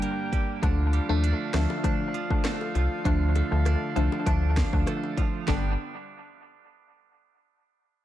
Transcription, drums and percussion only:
0.02 closed hi-hat
0.33 kick, closed hi-hat
0.63 kick, closed hi-hat
0.93 closed hi-hat
1.24 closed hi-hat
1.54 cross-stick, snare, closed hi-hat, high bongo
1.70 high bongo
1.84 kick, closed hi-hat
2.14 closed hi-hat
2.30 kick
2.44 cross-stick, snare, closed hi-hat, high bongo
2.61 high bongo
2.75 closed hi-hat, low bongo
3.05 kick, closed hi-hat
3.35 closed hi-hat, high bongo
3.65 cross-stick, closed hi-hat, high bongo
3.96 closed hi-hat, high bongo
4.12 high bongo
4.26 kick, closed hi-hat
4.57 kick, cross-stick, snare, closed hi-hat
4.73 kick
4.86 cross-stick, closed hi-hat, high bongo
5.03 high bongo
5.17 kick, closed hi-hat, low bongo
5.48 kick, snare, high bongo

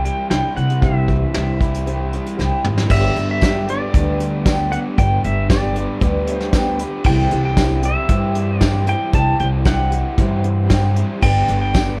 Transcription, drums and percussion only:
0.05 closed hi-hat
0.30 snare, closed hi-hat
0.57 closed hi-hat
0.70 closed hi-hat
0.82 kick, closed hi-hat
1.08 kick, closed hi-hat
1.34 snare, closed hi-hat
1.60 kick, closed hi-hat
1.74 closed hi-hat
1.87 closed hi-hat
2.13 closed hi-hat
2.26 closed hi-hat
2.39 snare
2.65 mid tom
2.78 snare
2.90 kick, crash
3.16 closed hi-hat
3.41 kick, snare, closed hi-hat, tambourine
3.68 closed hi-hat
3.94 kick, closed hi-hat
4.20 closed hi-hat
4.46 kick, snare, closed hi-hat, tambourine
4.72 closed hi-hat
4.98 kick, closed hi-hat
5.24 closed hi-hat
5.49 kick, snare, closed hi-hat, tambourine
5.75 closed hi-hat
6.01 kick, closed hi-hat
6.27 closed hi-hat
6.40 snare
6.53 kick, snare, closed hi-hat, tambourine
6.79 closed hi-hat
7.04 kick, crash
7.31 closed hi-hat
7.57 kick, snare, closed hi-hat, tambourine
7.83 closed hi-hat
8.09 kick, closed hi-hat
8.35 closed hi-hat
8.61 kick, snare, closed hi-hat, tambourine
8.87 closed hi-hat
9.13 kick, closed hi-hat
9.39 closed hi-hat
9.65 kick, snare, closed hi-hat, tambourine
9.92 closed hi-hat
10.18 kick, closed hi-hat
10.44 closed hi-hat
10.70 kick, snare, closed hi-hat, tambourine
10.96 closed hi-hat
11.22 kick, crash
11.48 closed hi-hat
11.75 kick, snare, closed hi-hat, tambourine

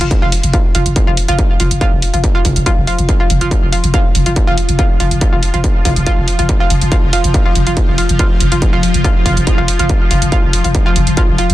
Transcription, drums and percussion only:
0.01 closed hi-hat
0.11 kick, closed hi-hat
0.32 open hi-hat
0.43 closed hi-hat
0.53 kick, closed hi-hat
0.75 open hi-hat
0.86 closed hi-hat
0.96 kick, closed hi-hat
1.17 open hi-hat
1.28 closed hi-hat
1.39 kick, closed hi-hat
1.60 open hi-hat
1.71 closed hi-hat
1.81 kick, closed hi-hat
2.02 open hi-hat
2.14 closed hi-hat
2.24 kick, closed hi-hat
2.45 kick, open hi-hat
2.56 closed hi-hat
2.66 kick, closed hi-hat
2.87 open hi-hat
2.98 closed hi-hat
3.09 kick, closed hi-hat
3.30 open hi-hat
3.41 closed hi-hat
3.51 kick, closed hi-hat
3.73 open hi-hat
3.84 closed hi-hat
3.94 kick, closed hi-hat
4.15 open hi-hat
4.26 closed hi-hat
4.36 kick, closed hi-hat
4.58 open hi-hat
4.69 closed hi-hat
4.79 kick, closed hi-hat
5.00 open hi-hat
5.11 closed hi-hat
5.21 kick, closed hi-hat
5.43 open hi-hat
5.54 closed hi-hat
5.64 kick, closed hi-hat
5.85 kick, open hi-hat
5.96 closed hi-hat
6.06 kick, closed hi-hat
6.28 open hi-hat
6.39 closed hi-hat
6.49 kick, closed hi-hat
6.70 open hi-hat
6.81 closed hi-hat
6.92 kick, closed hi-hat
7.13 open hi-hat
7.24 closed hi-hat
7.34 kick, closed hi-hat
7.55 open hi-hat
7.67 closed hi-hat
7.77 kick, closed hi-hat
7.98 open hi-hat
8.09 closed hi-hat
8.19 kick, closed hi-hat
8.40 open hi-hat
8.52 closed hi-hat
8.62 kick, closed hi-hat
8.83 open hi-hat
8.94 closed hi-hat
9.04 kick, closed hi-hat
9.26 kick, open hi-hat
9.37 closed hi-hat
9.47 kick, closed hi-hat
9.68 open hi-hat
9.79 closed hi-hat
9.89 kick, closed hi-hat
10.11 open hi-hat
10.22 closed hi-hat
10.32 kick, closed hi-hat
10.53 open hi-hat
10.64 closed hi-hat
10.75 kick, closed hi-hat
10.96 open hi-hat
11.07 closed hi-hat
11.17 kick, closed hi-hat
11.38 open hi-hat
11.50 closed hi-hat

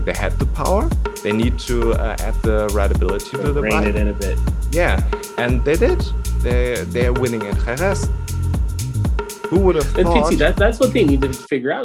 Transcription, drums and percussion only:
0.15 open hi-hat, shaker
0.30 shaker
0.40 kick, shaker
0.55 shaker
0.65 open hi-hat, shaker
0.80 shaker
0.91 kick, shaker
1.05 cross-stick
1.16 open hi-hat, shaker
1.31 cross-stick, shaker
1.42 kick, shaker
1.67 open hi-hat, shaker
1.82 cross-stick, shaker
1.93 kick, shaker
2.18 open hi-hat, shaker
2.33 shaker
2.44 kick, shaker
2.58 shaker
2.69 open hi-hat, shaker
2.84 shaker
2.95 kick, shaker
3.09 cross-stick, shaker
3.20 open hi-hat, shaker
3.34 cross-stick, shaker
3.46 kick, shaker
3.71 open hi-hat, shaker
3.86 cross-stick, shaker
3.96 kick, shaker
4.22 open hi-hat, shaker
4.37 shaker
4.47 kick, shaker
4.62 shaker
4.73 open hi-hat, shaker
4.88 shaker
4.98 kick, shaker
5.13 cross-stick
5.23 open hi-hat, shaker
5.38 cross-stick, shaker
5.49 kick, shaker
5.74 open hi-hat, shaker
5.89 cross-stick, shaker
6.00 kick, shaker
6.25 open hi-hat, shaker
6.40 shaker
6.51 kick, shaker
6.65 shaker
6.76 open hi-hat, shaker
6.91 shaker
7.01 kick, shaker
7.16 cross-stick, shaker
7.26 open hi-hat, shaker
7.41 cross-stick, shaker
7.52 kick, shaker
7.77 open hi-hat, shaker
7.92 cross-stick, shaker
8.03 kick, shaker
8.28 open hi-hat, shaker
8.43 shaker
8.54 kick, shaker
8.69 shaker
8.79 open hi-hat, shaker
8.94 shaker
9.05 kick, shaker
9.19 cross-stick
9.30 open hi-hat, shaker
9.44 cross-stick, shaker
9.56 kick, shaker
9.81 open hi-hat, shaker
9.95 cross-stick, shaker
10.06 kick, shaker
10.31 open hi-hat, shaker
10.47 shaker
10.57 kick, shaker
10.72 shaker
10.82 open hi-hat, shaker
10.97 shaker
11.08 kick, shaker
11.22 cross-stick, shaker
11.33 open hi-hat, shaker

